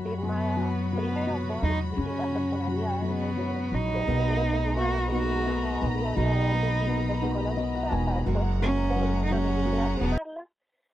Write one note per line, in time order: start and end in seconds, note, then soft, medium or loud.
0.00 1.59 F#2 medium
0.00 0.22 F#3 medium
0.00 4.03 F#4 medium
0.00 4.03 C#5 medium
0.00 4.03 B5 medium
0.23 0.55 F#3 soft
0.23 0.90 B3 medium
0.57 0.91 F#3 soft
0.93 1.25 F#3 medium
0.93 1.60 B3 medium
1.27 1.62 F#3 soft
1.62 1.95 E2 medium
1.62 2.30 F#3 soft
1.62 1.79 D#4 medium
1.97 3.68 F#2 medium
1.97 4.03 C#3 medium
1.97 2.63 C#4 medium
2.32 2.66 F#3 soft
2.68 3.00 F#3 soft
3.02 3.35 F#3 soft
3.02 3.76 B3 medium
3.37 3.71 F#3 medium
3.72 4.05 A#1 medium
3.72 4.06 F#3 soft
3.72 4.78 D#4 medium
4.07 5.78 B1 medium
4.07 4.42 B2 medium
4.07 4.42 F#3 medium
4.07 4.42 A#3 medium
4.07 4.41 B3 medium
4.07 4.41 D#4 medium
4.07 4.40 F#4 medium
4.07 8.23 D#5 medium
4.07 8.23 A#5 medium
4.07 8.23 B5 medium
4.41 4.76 A#3 soft
4.41 4.76 B3 soft
4.41 4.77 D#4 soft
4.41 4.77 F#4 soft
4.77 5.11 F#3 medium
4.77 5.11 A#3 medium
4.77 5.11 B3 soft
4.77 5.11 D#4 medium
4.77 5.10 F#4 medium
4.77 5.11 F#4 medium
5.12 5.47 B2 soft
5.12 5.45 F#3 medium
5.12 5.46 A#3 medium
5.12 5.45 B3 medium
5.12 5.47 D#4 medium
5.12 5.47 F#4 medium
5.12 5.79 F#4 medium
5.47 5.82 F#3 soft
5.47 5.82 A#3 medium
5.47 5.80 B3 soft
5.47 5.81 D#4 soft
5.47 5.80 F#4 medium
5.81 6.15 A#1 medium
5.81 6.16 A#3 soft
5.81 6.51 B3 soft
5.81 6.16 D#4 soft
5.81 6.16 F#4 medium
6.16 7.87 B1 medium
6.16 6.51 B2 medium
6.16 8.22 F#3 medium
6.16 6.52 F#3 medium
6.16 6.52 A#3 medium
6.16 6.51 D#4 medium
6.16 7.18 D#4 medium
6.16 6.50 F#4 medium
6.52 6.86 A#3 soft
6.52 6.86 B3 soft
6.52 6.87 D#4 soft
6.52 6.87 F#4 soft
6.87 7.21 F#3 medium
6.87 7.21 A#3 medium
6.87 7.21 B3 soft
6.87 7.20 D#4 medium
6.87 7.20 F#4 medium
7.22 7.57 B2 medium
7.22 7.55 F#3 medium
7.22 7.55 A#3 medium
7.22 7.56 B3 medium
7.22 7.56 D#4 medium
7.22 7.57 F#4 medium
7.56 7.91 F#3 medium
7.56 7.91 A#3 medium
7.56 7.90 B3 medium
7.56 7.91 D#4 medium
7.56 7.89 F#4 medium
7.56 7.73 D#5 medium
7.75 7.91 F#5 medium
7.91 8.25 E1 medium
7.91 8.25 A#3 soft
7.91 8.25 B3 medium
7.91 8.26 D#4 medium
7.91 8.26 F#4 medium
7.91 8.24 G#5 medium
8.26 9.97 F#1 medium
8.26 8.61 F#2 medium
8.26 8.61 C#3 medium
8.26 8.61 F#3 medium
8.26 8.61 G#3 medium
8.26 8.61 A#3 medium
8.26 8.60 C#4 medium
8.26 8.59 F#4 medium
8.26 10.18 G#4 medium
8.26 10.18 F#5 medium
8.26 10.18 A#5 medium
8.60 8.95 F#3 medium
8.60 8.94 G#3 soft
8.60 8.95 A#3 soft
8.60 8.96 C#4 soft
8.60 9.21 C#4 loud
8.60 8.96 F#4 medium
8.95 9.29 F#3 soft
8.95 9.30 G#3 medium
8.95 9.30 A#3 medium
8.95 9.30 C#4 medium
8.95 9.29 F#4 medium
9.25 9.33 D#4 medium
9.30 9.66 F#2 medium
9.30 9.66 C#3 medium
9.30 9.65 F#3 medium
9.30 9.63 G#3 soft
9.30 9.64 A#3 medium
9.30 9.64 C#4 medium
9.30 10.00 C#4 loud
9.30 9.65 F#4 medium
9.64 9.99 F#3 medium
9.64 10.00 G#3 medium
9.64 10.00 A#3 medium
9.64 9.99 C#4 medium
9.64 9.99 F#4 medium
10.00 10.18 E1 medium
10.00 10.18 F#3 soft
10.00 10.18 G#3 soft
10.00 10.18 B3 medium
10.00 10.18 C#4 soft
10.00 10.18 F#4 medium